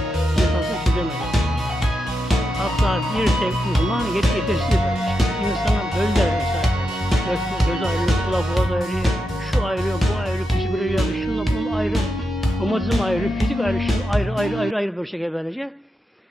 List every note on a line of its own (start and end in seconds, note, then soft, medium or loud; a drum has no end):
0.00 1.85 D#3 medium
0.00 0.14 A#3 medium
0.00 0.15 D#4 medium
0.00 0.11 F4 medium
0.00 0.14 F4 medium
0.00 0.61 F4 medium
0.00 0.11 A#4 medium
0.00 0.12 A#4 medium
0.00 0.13 A#4 medium
0.00 0.14 C#5 medium
0.00 0.11 D#5 medium
0.13 0.35 D#2 loud
0.13 0.38 D#4 soft
0.13 0.35 F4 medium
0.13 0.38 F4 soft
0.13 0.35 A#4 medium
0.13 0.38 A#4 medium
0.13 0.20 B4 medium
0.13 0.35 D#5 medium
0.13 open hi-hat medium
0.36 0.62 D#2 medium
0.36 0.62 D#3 medium
0.36 0.63 A#3 medium
0.36 0.63 D#4 medium
0.36 0.59 F4 medium
0.36 0.62 F4 medium
0.36 0.59 A#4 medium
0.36 0.61 A#4 medium
0.36 0.75 D#5 medium
0.36 0.59 D#5 loud
0.36 kick loud
0.36 snare loud
0.36 hi-hat pedal medium
0.36 ride medium
0.61 0.83 A#1 medium
0.61 0.87 D#4 soft
0.61 0.83 F4 medium
0.61 0.87 F4 medium
0.61 0.83 A#4 medium
0.61 0.86 A#4 medium
0.61 0.83 D#5 medium
0.61 open hi-hat medium
0.73 0.91 F4 soft
0.73 1.21 F#5 medium
0.86 1.07 B1 medium
0.86 1.11 B2 medium
0.86 1.11 D#3 medium
0.86 1.11 F#3 medium
0.86 1.11 C#4 medium
0.86 1.07 D#4 medium
0.86 1.10 D#4 medium
0.86 1.07 B4 medium
0.86 1.09 B4 medium
0.86 1.07 C#5 medium
0.86 kick loud
0.86 hi-hat pedal medium
0.86 ride medium
1.09 1.35 F#3 soft
1.09 1.35 C#4 medium
1.09 1.31 D#4 medium
1.09 1.35 D#4 medium
1.09 1.31 B4 medium
1.09 1.34 B4 medium
1.09 1.31 C#5 medium
1.09 open hi-hat medium
1.21 1.33 B1 medium
1.21 1.70 G#5 medium
1.33 1.55 D#2 medium
1.33 1.59 B2 medium
1.33 1.59 D#3 medium
1.33 1.59 F#3 medium
1.33 1.58 C#4 medium
1.33 1.55 D#4 medium
1.33 1.58 D#4 medium
1.33 1.55 B4 medium
1.33 1.57 B4 medium
1.33 1.55 C#5 loud
1.33 kick loud
1.33 snare loud
1.33 hi-hat pedal medium
1.33 ride medium
1.57 1.80 F#3 soft
1.57 1.80 C#4 soft
1.57 1.79 D#4 medium
1.57 1.81 D#4 soft
1.57 1.82 B4 medium
1.57 1.79 B4 medium
1.57 1.79 C#5 medium
1.57 open hi-hat medium
1.71 1.82 F#5 medium
1.81 2.06 F#3 medium
1.81 2.06 C#4 medium
1.81 2.06 D#4 medium
1.81 2.03 D#4 medium
1.81 2.03 B4 medium
1.81 2.05 B4 medium
1.81 2.03 D#5 medium
1.81 2.06 G#5 medium
1.81 kick loud
1.81 hi-hat pedal medium
1.81 ride medium
2.06 2.27 B1 loud
2.06 2.30 F#3 soft
2.06 2.30 C#4 medium
2.06 2.27 D#4 medium
2.06 2.30 D#4 medium
2.06 2.30 B4 medium
2.06 2.27 B4 medium
2.06 2.27 C#5 medium
2.06 open hi-hat medium
2.30 2.51 B1 medium
2.30 2.54 B2 medium
2.30 2.55 D#3 medium
2.30 2.55 F#3 medium
2.30 2.54 C#4 medium
2.30 2.51 D#4 medium
2.30 2.53 D#4 medium
2.30 2.51 B4 medium
2.30 2.52 B4 medium
2.30 2.51 C#5 medium
2.30 2.65 F#5 medium
2.30 kick loud
2.30 snare loud
2.30 hi-hat pedal medium
2.30 ride medium
2.53 2.76 A#1 medium
2.53 2.78 F#3 soft
2.53 2.78 C#4 soft
2.53 2.75 D#4 medium
2.53 2.79 D#4 medium
2.53 2.78 B4 medium
2.53 2.76 B4 medium
2.53 2.75 C#5 medium
2.53 open hi-hat medium
2.67 3.16 A#5 loud
2.78 2.99 B1 loud
2.78 3.03 B2 medium
2.78 3.03 D#3 medium
2.78 3.03 F#3 medium
2.78 3.03 C#4 medium
2.78 2.99 D#4 medium
2.78 3.03 D#4 medium
2.78 2.99 B4 medium
2.78 3.02 B4 medium
2.78 2.99 D#5 loud
2.78 kick loud
2.78 hi-hat pedal medium
2.78 ride medium
3.02 3.26 F#3 soft
3.02 3.27 C#4 medium
3.02 3.24 D#4 medium
3.02 3.27 D#4 medium
3.02 3.24 B4 medium
3.02 3.27 B4 medium
3.02 3.24 C#5 medium
3.02 open hi-hat medium
3.15 3.36 B1 medium
3.15 3.63 B5 loud
3.26 3.51 B2 medium
3.26 3.51 D#3 medium
3.26 3.51 F#3 medium
3.26 3.52 C#4 medium
3.26 3.48 D#4 medium
3.26 3.51 D#4 medium
3.26 3.48 B4 medium
3.26 3.50 B4 medium
3.26 3.48 C#5 loud
3.26 kick loud
3.26 snare loud
3.26 hi-hat pedal medium
3.26 ride medium
3.50 3.82 B1 loud
3.50 3.73 F#3 soft
3.50 3.74 C#4 soft
3.50 3.72 D#4 medium
3.50 3.74 D#4 soft
3.50 3.75 B4 soft
3.50 3.72 B4 medium
3.50 3.72 C#5 medium
3.50 open hi-hat medium
3.64 3.75 A#5 medium
3.74 3.99 F#3 medium
3.74 3.99 C#4 medium
3.74 3.96 D#4 medium
3.74 3.98 D#4 medium
3.74 3.96 B4 medium
3.74 3.98 B4 medium
3.74 3.96 C#5 medium
3.74 3.98 C#6 medium
3.74 kick loud
3.74 hi-hat pedal medium
3.74 ride medium
3.99 4.20 B1 medium
3.99 4.22 F#3 soft
3.99 4.23 C#4 soft
3.99 4.20 D#4 medium
3.99 4.23 D#4 soft
3.99 4.23 B4 medium
3.99 4.20 B4 medium
3.99 4.20 C#5 medium
3.99 open hi-hat medium
4.22 4.44 A#1 medium
4.22 4.47 B2 medium
4.22 4.47 D#3 medium
4.22 4.47 F#3 medium
4.22 4.47 C#4 medium
4.22 4.44 D#4 medium
4.22 4.47 D#4 medium
4.22 4.44 B4 medium
4.22 4.46 B4 medium
4.22 4.44 C#5 loud
4.22 4.30 C#5 medium
4.22 kick loud
4.22 snare loud
4.22 hi-hat pedal medium
4.22 ride medium
4.30 4.37 D#5 medium
4.38 4.58 C#5 medium
4.47 4.68 F1 medium
4.47 4.69 F#3 medium
4.47 4.70 C#4 medium
4.47 4.68 D#4 medium
4.47 4.71 D#4 medium
4.47 4.71 B4 medium
4.47 4.68 B4 medium
4.47 4.68 C#5 medium
4.47 open hi-hat medium
4.61 5.07 F5 loud
4.71 4.92 F#1 loud
4.71 4.95 F#3 medium
4.71 4.95 C#4 medium
4.71 4.92 F#4 medium
4.71 4.94 F#4 medium
4.71 4.92 A#4 medium
4.71 4.93 A#4 medium
4.71 4.92 C#5 medium
4.71 kick loud
4.71 hi-hat pedal medium
4.71 ride medium
4.94 5.19 C#4 soft
4.94 5.16 F#4 medium
4.94 5.19 F#4 soft
4.94 5.19 A#4 medium
4.94 5.16 A#4 medium
4.94 5.16 C#5 medium
4.94 open hi-hat medium
5.07 5.18 F#1 medium
5.07 5.56 F#5 loud
5.19 5.40 A#1 medium
5.19 5.43 F#3 medium
5.19 5.44 C#4 medium
5.19 5.40 F#4 loud
5.19 5.44 F#4 medium
5.19 5.40 A#4 medium
5.19 5.43 A#4 medium
5.19 5.40 D#5 loud
5.19 kick loud
5.19 snare loud
5.19 hi-hat pedal medium
5.19 ride medium
5.43 5.74 G#1 medium
5.43 5.68 C#4 soft
5.43 5.64 F#4 medium
5.43 5.68 F#4 soft
5.43 5.64 A#4 medium
5.43 5.68 A#4 medium
5.43 5.64 C#5 medium
5.43 open hi-hat medium
5.56 5.68 F5 medium
5.67 5.92 F#3 medium
5.67 5.92 C#4 medium
5.67 5.88 F#4 medium
5.67 5.92 F#4 medium
5.67 5.88 A#4 medium
5.67 5.90 A#4 medium
5.67 5.88 C#5 medium
5.67 5.91 F#5 loud
5.67 kick loud
5.67 hi-hat pedal medium
5.67 ride medium
5.91 6.12 F#1 loud
5.91 6.16 C#4 soft
5.91 6.12 F#4 medium
5.91 6.16 F#4 soft
5.91 6.12 A#4 medium
5.91 6.16 A#4 medium
5.91 6.12 C#5 medium
5.91 6.16 F#5 loud
5.91 open hi-hat medium
6.15 6.36 F#1 loud
6.15 6.40 F#3 medium
6.15 6.40 C#4 medium
6.15 6.36 F#4 medium
6.15 6.40 F#4 medium
6.15 6.36 A#4 medium
6.15 6.39 A#4 medium
6.15 6.36 C#5 loud
6.15 6.63 F5 medium
6.15 kick loud
6.15 snare loud
6.15 hi-hat pedal medium
6.15 ride medium
6.39 6.61 F1 medium
6.39 6.63 C#4 soft
6.39 6.60 F#4 medium
6.39 6.64 F#4 medium
6.39 6.60 A#4 medium
6.39 6.64 A#4 medium
6.39 6.61 C#5 medium
6.39 open hi-hat medium
6.63 6.84 F#1 loud
6.63 6.88 F#3 medium
6.63 6.88 C#4 medium
6.63 6.84 F#4 medium
6.63 6.88 F#4 medium
6.63 6.85 A#4 medium
6.63 6.87 A#4 medium
6.63 6.85 C#5 loud
6.63 8.04 F#5 loud
6.63 kick loud
6.63 hi-hat pedal medium
6.63 ride medium
6.87 7.12 C#4 soft
6.87 7.08 F#4 medium
6.87 7.12 F#4 medium
6.87 7.09 A#4 medium
6.87 7.12 A#4 medium
6.87 7.09 C#5 medium
6.87 open hi-hat medium
7.00 7.11 F#1 medium
7.11 7.36 F#3 medium
7.11 7.37 C#4 medium
7.11 7.33 F#4 loud
7.11 7.37 F#4 medium
7.11 7.33 A#4 medium
7.11 7.35 A#4 medium
7.11 7.33 C#5 loud
7.11 kick loud
7.11 snare loud
7.11 hi-hat pedal medium
7.11 ride medium
7.36 7.67 G#1 medium
7.36 7.60 C#4 soft
7.36 7.57 F#4 medium
7.36 7.61 F#4 medium
7.36 7.57 A#4 medium
7.36 7.60 A#4 medium
7.36 7.57 C#5 medium
7.36 open hi-hat medium
7.60 7.85 F#3 medium
7.60 7.85 C#4 medium
7.60 7.81 F#4 medium
7.60 7.84 F#4 medium
7.60 7.81 A#4 medium
7.60 7.83 A#4 medium
7.60 7.81 C#5 medium
7.60 kick loud
7.60 hi-hat pedal medium
7.60 ride medium
7.83 8.05 F#1 loud
7.83 8.08 C#4 medium
7.83 8.05 F#4 medium
7.83 8.08 F#4 medium
7.83 7.97 G#4 medium
7.83 8.05 A#4 medium
7.83 8.08 A#4 medium
7.83 8.05 C#5 loud
7.83 8.06 A#5 medium
7.83 open hi-hat medium
7.97 8.62 A#4 medium
8.08 8.33 F#3 medium
8.08 8.33 C#4 medium
8.08 8.29 F#4 medium
8.08 8.33 F#4 loud
8.08 8.29 A#4 medium
8.08 8.31 A#4 loud
8.08 8.29 C#5 loud
8.08 8.31 F#5 medium
8.08 kick loud
8.08 snare loud
8.08 hi-hat pedal medium
8.08 ride medium
8.32 8.53 F1 medium
8.32 8.58 C#4 medium
8.32 8.53 F#4 medium
8.32 8.57 F#4 medium
8.32 8.53 A#4 medium
8.32 8.57 A#4 medium
8.32 8.53 C#5 medium
8.32 8.55 D#5 medium
8.32 open hi-hat medium
8.56 8.77 F#1 loud
8.56 10.49 F#3 medium
8.56 8.77 F#4 medium
8.56 8.77 A#4 loud
8.56 8.78 C#5 loud
8.56 kick loud
8.56 closed hi-hat medium
8.80 9.01 F#4 medium
8.80 9.77 F#4 medium
8.80 9.02 A#4 medium
8.80 9.02 C#5 medium
8.80 open hi-hat medium
8.93 9.05 F#1 medium
9.04 9.26 A#1 loud
9.04 9.53 C#4 medium
9.04 9.26 F#4 loud
9.04 9.26 A#4 loud
9.04 9.26 C#5 loud
9.04 kick loud
9.04 snare loud
9.04 closed hi-hat medium
9.29 9.60 G#1 medium
9.29 9.50 F#4 medium
9.29 10.01 A#4 medium
9.29 9.50 A#4 medium
9.29 9.50 C#5 medium
9.29 open hi-hat medium
9.53 10.73 C#4 medium
9.53 9.74 F#4 medium
9.53 9.74 A#4 medium
9.53 9.74 C#5 medium
9.53 kick loud
9.53 closed hi-hat medium
9.77 9.98 F#1 medium
9.77 9.98 F#4 medium
9.77 10.25 F#4 medium
9.77 9.98 A#4 medium
9.77 9.98 C#5 medium
9.77 open hi-hat medium
10.01 10.22 F#1 medium
10.01 10.22 F#4 medium
10.01 10.98 A#4 medium
10.01 10.23 A#4 medium
10.01 10.23 D#5 medium
10.01 kick loud
10.01 snare loud
10.01 closed hi-hat medium
10.25 10.46 F1 medium
10.25 10.46 F#4 medium
10.25 11.22 F#4 medium
10.25 10.46 A#4 medium
10.25 10.46 C#5 medium
10.25 open hi-hat medium
10.50 10.70 F#1 medium
10.50 12.43 F#3 medium
10.50 11.00 F#4 medium
10.50 kick loud
10.50 closed hi-hat medium
10.74 11.46 C#4 soft
10.86 10.97 F#1 medium
10.98 11.19 A#1 medium
10.98 11.46 D#4 medium
10.98 11.70 A#4 medium
10.98 kick loud
10.98 snare loud
10.98 closed hi-hat medium
11.23 11.54 G#1 medium
11.23 13.16 D#4 soft
11.47 11.95 C#4 medium
11.47 11.97 D#4 medium
11.47 kick loud
11.47 closed hi-hat medium
11.71 11.91 F#1 medium
11.71 12.18 A#4 medium
11.95 12.16 F#1 medium
11.95 12.68 C#4 medium
11.95 12.18 C#4 medium
11.95 kick medium
11.95 snare loud
11.95 closed hi-hat medium
12.19 12.40 F1 medium
12.19 12.68 C#4 medium
12.19 12.91 A#4 medium
12.43 12.64 F#1 medium
12.43 14.71 F#3 medium
12.43 kick loud
12.43 closed hi-hat medium
12.68 12.91 B3 medium
12.68 13.40 C#4 soft
12.80 12.90 F#1 medium
12.91 13.13 A#1 medium
12.91 13.15 A#3 medium
12.91 13.64 A#4 medium
12.91 kick loud
12.91 snare loud
12.91 closed hi-hat medium
13.16 13.47 G#1 medium
13.16 13.85 A#3 medium
13.16 14.64 D#4 medium
13.40 13.88 C#4 medium
13.40 kick loud
13.40 closed hi-hat medium
13.65 13.85 F#1 medium
13.65 14.18 A#4 medium
13.89 14.40 C#4 medium
13.89 kick medium
13.89 snare loud
13.89 closed hi-hat medium
14.13 14.54 B1 medium
14.13 14.36 B2 medium
14.13 kick loud
14.37 14.71 B2 medium
14.37 14.71 D#4 medium
14.37 closed hi-hat medium
14.61 14.71 C#4 soft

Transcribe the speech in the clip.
İnsan sırrı çözülemedi böylece. Hatta bir tek uzman yet yetersiz böylece. İnsana böldüler insana böyle. Göz, göz ayrı, kulak boğaz ayrı, şu ayrı, bu ayrı, psikoloji yazı, şunla bunun ayrı, romatizm ayrı, fizik ayrı, şunu ayrı, ayrı, ayrı, ayrı böyle şekilde böylece.